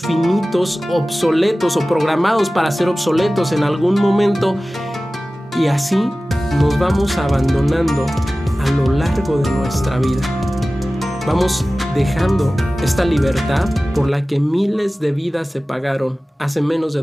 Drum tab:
CC |--------------------------------|--------------------------------|--------------------------------|--------------------------------|
HH |--------------------------------|--------------------------------|--------------------------------|--------------------------------|
CP |--------------------------------|--------------------------------|--------------------------------|--------------------------------|
BD |--------------------------------|--------------------------------|--------------------------------|--------------------------------|

CC |x-------------------------------|--------------------------------|--------------------------------|--------------------------------|
HH |x-------x---xxxxx---xxxxx---x---|x---xxxxx---o---x-------x-x-x---|x-------x---xxxxx---xxxxx---x---|x---x---x---o---x-------x-x-o---|
CP |----------------x---------------|--------x-------x---------------|----------------x---------------|----------------x---------------|
BD |o-----o-----o-------o---o-------|------o-----o-------o---o-------|o-----o-----o-------o---o-------|------o-----o-------o---o-------|

CC |--------------------------------|
HH |x-------x---xxxxx---xxxxx---x---|
CP |----------------x---------------|
BD |o-----o-----o-------o---o-------|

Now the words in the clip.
finitos, obsoletos o programados para ser obsoletos en algún momento y así nos vamos abandonando a lo largo de nuestra vida. Vamos dejando esta libertad por la que miles de vidas se pagaron hace menos de